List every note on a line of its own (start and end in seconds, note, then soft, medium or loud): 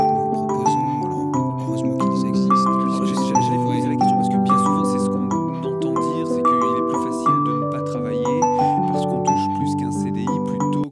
0.00 0.63 D3 medium
0.00 0.31 A3 soft
0.00 0.15 G4 soft
0.00 0.64 A4 medium
0.00 0.51 G5 medium
0.15 0.47 G4 soft
0.32 0.66 A3 medium
0.49 0.66 G4 soft
0.49 0.67 B5 medium
0.66 1.32 D3 medium
0.66 1.14 A5 medium
0.83 1.16 D4 soft
1.01 1.33 F#4 soft
1.17 1.34 D4 soft
1.34 3.30 C3 medium
1.34 2.03 B5 medium
1.50 1.82 C4 soft
1.67 2.65 E4 medium
1.83 2.15 C4 soft
2.00 2.32 G3 soft
2.00 2.52 C6 medium
2.17 2.49 C4 soft
2.33 2.99 G3 medium
2.50 2.82 C4 soft
2.50 2.68 D6 medium
2.66 3.32 E4 medium
2.66 3.18 C6 medium
2.84 3.16 C4 soft
3.00 3.33 G3 soft
3.17 3.34 C4 soft
3.17 3.35 B5 medium
3.34 5.27 B2 medium
3.34 4.03 A5 medium
3.51 3.82 B3 soft
3.68 4.64 D4 medium
3.84 4.15 B3 soft
4.01 4.32 G3 soft
4.01 4.51 G5 medium
4.17 4.48 B3 soft
4.33 4.98 G3 medium
4.50 4.81 B3 medium
4.50 4.66 D6 medium
4.66 5.29 D4 medium
4.66 5.11 B5 medium
4.83 5.13 B3 medium
4.99 5.30 G3 medium
5.15 5.30 B3 medium
5.31 7.23 E3 medium
5.31 5.98 B5 medium
5.48 5.79 E4 medium
5.64 6.60 G4 medium
5.80 6.11 E4 medium
5.96 6.28 B3 soft
5.96 6.46 C6 medium
6.13 6.44 E4 medium
6.30 6.94 B3 medium
6.45 6.76 E4 medium
6.45 6.62 D6 medium
6.61 7.25 G4 soft
6.61 6.95 C6 medium
6.78 7.10 E4 soft
6.94 7.26 B3 soft
6.94 7.28 B5 medium
7.11 7.27 E4 medium
7.26 8.57 D3 medium
7.26 8.56 D6 medium
7.45 7.77 B4 soft
7.62 8.58 D5 soft
7.78 8.09 B4 medium
7.95 8.26 B3 soft
8.10 8.43 B4 soft
8.25 8.60 B3 medium
8.25 8.43 B5 medium
8.42 8.60 B4 medium
8.42 8.50 A5 medium
8.59 9.26 D3 medium
8.59 8.92 F#5 medium
8.59 9.29 G5 medium
8.77 9.27 F#3 soft
8.94 9.27 A4 soft
8.94 9.26 D5 medium
9.11 9.28 F#4 soft
9.27 10.84 G2 medium
9.27 10.31 A5 medium
9.61 10.59 D3 soft
9.95 10.84 G3 soft
10.27 10.84 B3 soft
10.27 10.59 B5 medium
10.60 10.84 D3 soft
10.60 10.84 B5 medium